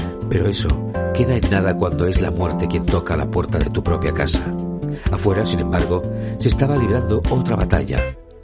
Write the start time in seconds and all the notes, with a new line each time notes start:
Already playing: G3 C4 F4 A4
0.21 A2, closed hi-hat
0.45 closed hi-hat
0.59 A2
0.69 G3 C4 F4 A4, kick, closed hi-hat
0.94 F2 G3 C4 F4 C5, closed hi-hat
1.18 E2, closed hi-hat
1.43 G3 C4 F4 C5, kick, snare, closed hi-hat
1.56 F3
1.67 F5, closed hi-hat
1.91 D3 D5, closed hi-hat
2.15 F2 G3 C4 F4 A4, kick, closed hi-hat
2.40 G3 C4 F4 A4, muted fingered electric bass stroke, closed hi-hat
2.52 F3
2.63 closed hi-hat
2.88 F2 G3 C4 F4 A4, kick, snare, closed hi-hat
3.12 A2, closed hi-hat
3.37 closed hi-hat
3.48 A2
3.61 G3 C4 F4 A4, kick, closed hi-hat
3.85 F2 G3 C4 F4 G4, closed hi-hat
4.10 E2, closed hi-hat
4.33 G3 C4 F4 A4, kick, snare, closed hi-hat
4.46 F3
4.59 closed hi-hat
4.82 D3, closed hi-hat
5.05 F2 G3 C4 F4 G4, kick, closed hi-hat
5.30 G3 C4 F4 G4, muted fingered electric bass stroke, closed hi-hat
5.43 F3
5.54 closed hi-hat
5.78 F2 G3 C4 F4 C5, kick, snare, closed hi-hat
6.03 A2, closed hi-hat
6.27 closed hi-hat
6.40 A2
6.52 G3 C4 F4 A4, kick, closed hi-hat
6.76 F2 G3 C4 F4 C5, closed hi-hat
7.01 E2, closed hi-hat
7.24 G3 C4 F4 A4, kick, snare
7.37 F3
7.49 mid tom
7.61 kick
7.73 G2, kick
7.97 C2 C5, kick, crash